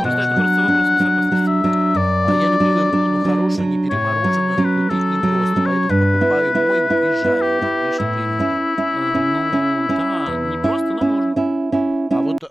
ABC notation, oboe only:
X:1
M:4/4
L:1/16
Q:1/4=60
K:Amix
V:1 name="Oboe"
f6 e2 d6- d z | c3 B A3 c B6 G2 | E12 z4 |]